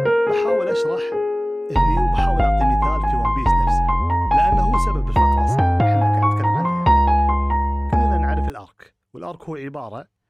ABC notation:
X:1
M:4/4
L:1/16
Q:1/4=141
K:Fm
V:1 name="Grand piano"
B2 A2 c2 B4 A6 | b2 a2 g2 f2 a2 c'2 a2 c'2 | b2 a2 c'2 b2 a4 c'2 z2 | b2 a2 g2 f2 a2 d'2 b2 c'2 |
b2 a2 c'2 b4 a6 |]
V:2 name="Felt piano"
[B,DFB]16 | z16 | z16 | z16 |
z16 |]
V:3 name="808-style bass" clef=bass
z16 | F,,,4 F,,,2 A,,,8- A,,,2 | F,,,4- F,,, F,,2- F,,/2 F,,,2- F,,,/2 F,,,3 G,,,3/2 F,,,3/2 | D,,3 D, F,,2 A,,6- A,, F,3 |
D,,8- D,,2 D,,6 |]